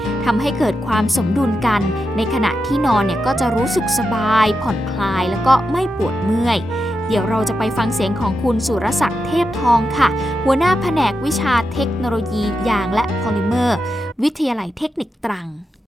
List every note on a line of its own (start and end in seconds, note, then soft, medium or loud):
0.00 0.88 A#1 medium
0.00 0.93 A#4 medium
0.04 0.91 A#2 medium
0.04 0.45 G#3 medium
0.04 0.45 C4 medium
0.04 0.45 D4 medium
0.48 0.89 G#3 soft
0.48 0.89 C4 medium
0.48 0.89 D4 medium
0.91 1.12 F2 medium
0.91 1.79 F3 medium
0.91 1.05 G#3 medium
0.91 1.05 C4 medium
0.91 1.06 D4 medium
1.14 1.56 F2 medium
1.14 1.77 G#3 medium
1.14 1.77 C4 medium
1.14 1.77 D4 medium
1.40 1.59 G#4 medium
1.59 1.79 A#1 medium
1.59 1.86 F#4 medium
1.81 2.65 D#2 medium
1.81 2.67 D#3 medium
1.81 2.21 A#3 medium
1.81 2.22 C4 medium
1.81 2.22 G4 medium
1.81 2.05 G4 medium
2.05 2.31 A4 medium
2.25 2.88 A#3 medium
2.25 2.88 C4 medium
2.25 2.88 G4 medium
2.30 2.49 A#4 medium
2.49 2.74 B4 loud
2.69 2.89 A#1 medium
2.69 3.55 A#2 medium
2.73 2.94 C5 medium
2.91 3.32 A#1 medium
2.91 3.54 A#3 medium
2.91 3.54 C4 medium
2.91 3.54 G4 medium
2.91 3.18 D5 loud
3.17 3.38 D#5 medium
3.35 3.56 D#2 medium
3.35 3.61 F5 loud
3.57 4.42 G#1 medium
3.57 4.44 G#2 medium
3.57 3.98 F#3 medium
3.57 3.99 A#3 medium
3.57 3.99 C4 medium
3.57 3.79 F#5 medium
3.80 4.05 G#5 loud
4.01 4.44 F#3 medium
4.01 4.44 A#3 medium
4.01 4.44 C4 medium
4.01 4.26 F5 loud
4.24 4.68 D#5 loud
4.45 4.68 F1 medium
4.45 5.32 F2 medium
4.45 4.59 D#3 medium
4.45 4.59 A3 medium
4.45 4.59 C4 medium
4.66 5.08 C2 loud
4.66 5.31 D#3 medium
4.66 5.31 A3 medium
4.66 5.31 C4 medium
5.11 5.32 F1 medium
5.16 5.76 F4 medium
5.33 5.99 A#1 medium
5.33 6.21 A#2 medium
5.33 5.78 F3 medium
5.33 5.79 A3 medium
5.33 5.79 D4 medium
5.81 6.04 G4 medium
5.99 6.20 F2 medium
5.99 6.41 F3 medium
5.99 6.41 A3 medium
5.99 6.41 D4 medium
5.99 6.46 A4 medium
6.21 6.42 F2 medium
6.21 7.08 F2 medium
6.43 7.06 F2 medium
6.43 7.07 F3 medium
6.43 7.07 A3 medium
6.43 7.08 D4 medium
6.69 6.94 A#4 loud
6.92 7.35 A4 loud
7.10 7.73 A1 medium
7.10 7.97 A2 medium
7.10 7.74 G3 medium
7.10 7.74 C4 medium
7.10 7.74 D#4 medium
7.38 7.82 G4 medium
7.76 7.97 A1 medium
7.76 8.17 F#3 medium
7.76 8.18 A#3 medium
7.76 8.18 C4 medium
7.81 8.23 G#4 medium
7.98 8.19 G#1 medium
7.98 8.85 G#2 medium
8.21 8.83 D#2 medium
8.21 8.84 F#3 medium
8.21 8.84 A#3 medium
8.21 8.84 C4 medium
8.66 9.55 F4 medium
8.87 9.53 G1 medium
8.87 9.74 G2 medium
8.87 9.01 F3 medium
8.87 9.01 A#3 medium
8.87 9.01 D4 medium
9.10 9.51 F3 medium
9.10 9.50 A#3 medium
9.10 9.51 D4 medium
9.53 9.74 D2 medium
9.53 10.17 F3 medium
9.53 10.17 A#3 medium
9.53 10.17 D4 medium
9.53 10.66 A4 loud
9.75 9.96 D2 medium
9.75 10.63 D3 medium
9.97 10.60 D2 medium
10.19 10.48 F3 medium
10.19 10.48 A#3 medium
10.19 10.49 D4 medium
10.63 11.30 A1 medium
10.63 11.51 A2 medium
10.63 11.28 G3 medium
10.63 11.27 B3 medium
10.63 11.28 C#4 medium
10.63 10.86 G4 medium
10.87 11.49 G4 medium
11.30 11.51 E2 medium
11.30 11.71 G3 medium
11.30 11.72 B3 medium
11.30 11.72 C#4 medium
11.53 11.73 E2 medium
11.53 12.39 E3 medium
11.74 12.37 E2 medium
11.74 12.39 G3 medium
11.74 12.40 B3 medium
11.74 12.40 C#4 medium
12.20 13.12 F#4 medium
12.41 13.08 B1 medium
12.41 13.28 B2 medium
12.41 13.05 F#3 medium
12.41 13.05 A#3 medium
12.41 13.05 D#4 medium
13.08 13.28 F#2 medium
13.08 13.49 F#3 medium
13.08 13.49 A#3 medium
13.08 13.49 D#4 medium
13.08 13.53 A#4 loud
13.29 14.12 F#2 medium
13.29 13.50 F#2 medium
13.51 14.12 F#2 medium
13.51 14.12 F#3 medium
13.51 14.12 D#4 medium
13.76 14.12 B4 medium